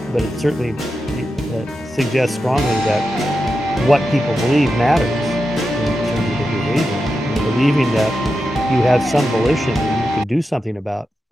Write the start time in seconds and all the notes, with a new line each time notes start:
Already playing: D2 G3 C4 D#4
0.18 D#2 D#3, kick, open hi-hat
0.49 D#2, open hi-hat
0.77 D#2 D#3, snare, open hi-hat
1.07 G3, kick, open hi-hat
1.38 D#3, kick, open hi-hat
1.67 D#2 D#4, open hi-hat
1.98 D#3, snare, open hi-hat
2.28 A2 G3, open hi-hat
2.56 G1 G2 D3 G3 A#3 D4 G5, kick, crash
2.71 G3 A#3 D4
2.85 G1 D3 G3 A#3 D4
3.14 G1 G2 D3 G3 A#3 D4 G5, crash
3.18 snare
3.29 G3 A#3 D4
3.44 G1 D3 G3 A#3 D4, muted distorted electric guitar stroke, kick
3.60 G3 A#3 D4
3.75 G1 G2 D3 G3 A#3 D4 D5, kick, crash
3.90 G3 A#3 D4
4.06 G1 D3 G3 A#3 D4
4.20 G3 A#3 D4
4.35 F2 G2 D3 G3 A#3 D4, snare, crash
4.49 G3 A#3 D4
4.65 A#1 D3 G3 A#3 D4 C5, kick
4.80 G3 A#3 D4
4.95 A#1 A#2 D3 F3 A#3 D4 D5, kick, crash
5.11 F3 A#3 D4
5.26 A#1 D3 F3 A#3 D4
5.56 A#1 A#2 D3 F3 A#3 D4 D5, snare, crash
5.69 F3 A#3 D4
5.85 A#1 D3 F3 A#3, muted distorted electric guitar stroke, kick
5.89 D4
6.00 F3 A#3 D4, snare
6.14 A#1 A#2 D3 F3 A#3 D4 F5, kick, crash
6.30 F3 A#3 D4
6.45 A#1 D3 F3 A#3 D4 F5
6.61 F3 A#3 D4
6.75 G2 A#2 D3 F3 A#3 D4, snare, crash
6.88 F3 A#3 D4
7.04 D2 D3 F3 A#3 D4, kick
7.21 F3 A#3 D4
7.36 C2 C3 G3 C4 D#4 C6, kick, crash
7.50 G3 C4 D#4
7.66 C2 C3 G3 C4 D#4
7.82 snare
7.95 C2 C3 G3 C4 D#4 C6, snare, crash
8.09 G3 C4 D#4
8.24 C2 C3 G3 C4, muted distorted electric guitar stroke, kick
8.29 D#4
8.41 G3 C4 D#4
8.54 C2 C3 G3 C4 D#4 G5, kick, crash
8.70 G3 C4 D#4
8.84 C2 C3 G3 C4 D#4
9.00 G3 C4 D#4
9.14 A#2 C3 G3, snare, crash
9.18 G3 C4 D#4
9.29 G3 C4 D#4
9.45 D#2 C3 G3 C4 D#4 F5, kick
9.61 G3 C4 D#4
9.74 D#2 D#3 G3 A#3 D#4 G5, kick, crash
9.90 G3 A#3 D#4
10.04 D#2 D#3 G3 A#3
10.09 D#4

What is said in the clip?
but it certainly it, uh, suggests strongly that what people believe matters in terms of their behavior and believing that you have some volition and you can do something about